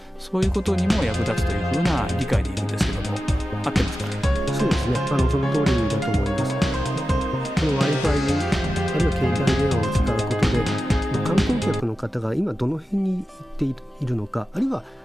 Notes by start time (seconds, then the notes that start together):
0.42 F1 F3 F4 G#4 C5, kick, closed hi-hat
0.54 closed hi-hat
0.66 F2, closed hi-hat
0.78 closed hi-hat
0.90 F1, kick, snare, closed hi-hat
1.02 closed hi-hat
1.14 F2, closed hi-hat
1.26 closed hi-hat
1.38 F1, kick, closed hi-hat
1.50 closed hi-hat
1.62 F2
1.74 closed hi-hat
1.85 F1, kick, snare, closed hi-hat
1.97 closed hi-hat
2.09 F2, closed hi-hat
2.21 closed hi-hat
2.33 G#1 G#3 C4 D#4, kick, closed hi-hat
2.45 closed hi-hat
2.57 G#2, closed hi-hat
2.69 closed hi-hat
2.81 G#1, kick, snare, closed hi-hat
2.93 closed hi-hat
3.04 G#2, closed hi-hat
3.16 closed hi-hat
3.28 G#1, kick, closed hi-hat
3.40 closed hi-hat
3.52 G#2
3.64 closed hi-hat
3.76 G#1, kick, snare, closed hi-hat
3.88 closed hi-hat
4.00 G#2, closed hi-hat
4.12 closed hi-hat
4.23 C#2 F3 G#3 C#4 F4 G#4 C#5, kick, closed hi-hat
4.36 closed hi-hat
4.47 C#3, closed hi-hat
4.59 C5, closed hi-hat
4.71 C#2, kick, snare, closed hi-hat
4.83 closed hi-hat
4.95 C#3 C5, closed hi-hat
5.07 closed hi-hat
5.19 C#2, kick, closed hi-hat
5.31 closed hi-hat
5.43 C#3 F3 G#3 C#4 G#4 C#5
5.55 closed hi-hat
5.66 C#2 C#5, kick, snare, closed hi-hat
5.78 closed hi-hat
5.90 C#3, closed hi-hat
6.02 F5, closed hi-hat
6.14 C2 G3 A#3 C4 D#4 A#4, kick, closed hi-hat
6.26 C#5, closed hi-hat
6.38 C3, closed hi-hat
6.50 C#5, closed hi-hat
6.62 C2, kick, snare, closed hi-hat
6.74 C5, closed hi-hat
6.85 C3, closed hi-hat
6.97 closed hi-hat
7.09 C2 C5, kick, closed hi-hat, reverse cymbal
7.21 closed hi-hat
7.33 C3
7.45 G3 C4 D#4 D#5, closed hi-hat
7.57 C2 G3 C4 D#4 C5, kick, snare, closed hi-hat
7.69 G3 C4 D#4 A#4, closed hi-hat
7.81 C3 G4, snare, closed hi-hat
7.93 closed hi-hat
8.04 F1 F3 G#3 C4 F4 G#4 C5, kick, closed hi-hat, crash
8.17 closed hi-hat
8.28 F2, closed hi-hat
8.40 G4, closed hi-hat
8.52 F1, kick, snare, closed hi-hat
8.64 closed hi-hat, high tom
8.76 F2 G4, closed hi-hat
8.88 closed hi-hat
9.00 F1, kick, closed hi-hat
9.12 closed hi-hat
9.24 F2 G#3 C4 F4 G#4 C5
9.36 closed hi-hat
9.47 F1 G#4, kick, snare, closed hi-hat
9.59 closed hi-hat
9.71 F2, closed hi-hat, high tom
9.83 C5, closed hi-hat
9.95 G#1 G#3 C4 D#4 C5, kick, closed hi-hat
10.07 G#4, closed hi-hat
10.19 G#2, closed hi-hat
10.30 G#4, closed hi-hat
10.43 G#1, kick, snare, closed hi-hat
10.54 G#4, closed hi-hat, high tom
10.66 G#2, snare, closed hi-hat
10.78 closed hi-hat
10.90 G#1 G#4, kick, snare, closed hi-hat
11.02 closed hi-hat
11.14 G#2 G#3 C4 D#4 C5, closed hi-hat, high tom
11.26 closed hi-hat, high tom
11.38 G#1, kick, snare, closed hi-hat
11.50 closed hi-hat, high tom
11.62 G#2 G#4, closed hi-hat
11.74 closed hi-hat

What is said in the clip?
そういうことにも役立つというふうな理解でいるんですけども合ってますかね？そうですね。あのその通りだと思います。この w i f i あるいは携帯電話を使うことで、うん、この観光客の方が今どの辺に行っているのかあるいは